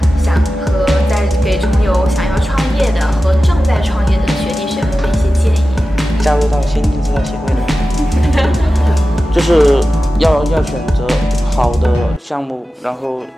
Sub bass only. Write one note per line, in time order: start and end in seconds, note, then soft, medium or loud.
0.00 0.44 D2 loud
0.88 1.29 C#2 medium
1.31 1.72 B1 loud
1.73 2.36 B1 loud
2.37 3.21 A1 loud
3.22 3.85 D2 loud
3.86 4.27 B1 medium
4.92 5.12 F#1 loud
5.14 5.58 D2 loud
5.58 5.76 C#2 loud
5.77 6.61 A1 loud
6.63 7.25 F#1 loud
7.69 8.10 E1 medium
8.12 8.53 D2 medium
8.54 9.16 D2 loud
9.18 10.02 A1 loud
10.03 10.65 F#1 loud
10.88 11.72 F#1 loud
11.73 11.93 D2 loud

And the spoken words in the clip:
想和在给重游想要创业的和正在创业的学弟学妹们一些建议？加入到先进制造协会的，就是。要要选择好的项目，然后